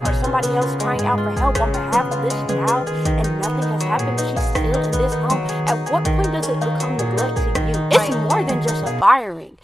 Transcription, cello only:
\new Staff \with { instrumentName = "Cello" } { \clef bass \time 4/4 \key b \lydian \tempo 4 = 80 r8 cis8. gis,16 r8 cis8. cis8 cis8 dis16~ | dis8 dis8. ais,16 r8 dis8. dis8 dis8 dis16~ | dis8 dis8. ais,16 r8 dis8. dis8 dis8 b,16 | }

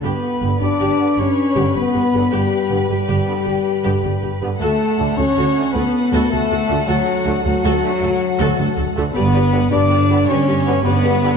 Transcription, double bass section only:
\new Staff \with { instrumentName = "Double bass section" } { \clef bass \time 12/8 \key g \lydian \tempo 4. = 105 g,,8 r8 g,,8 g,,8 g,,8 r8 g,,8 r8 g,,8 g,,8 g,,8 g,,8 | g,,8 r8 g,,8 g,,8 g,,8 r8 g,,8 r8 g,,8 g,,8 g,,8 g,,8 | d,8 r8 d,8 d,8 d,8 r8 d,8 r8 d,8 d,8 d,8 d,8 | d,8 r8 d,8 d,8 d,8 r8 d,8 r8 d,8 d,8 d,8 d,8 |
g,,4. g,,4. g,,4. g,,4. | }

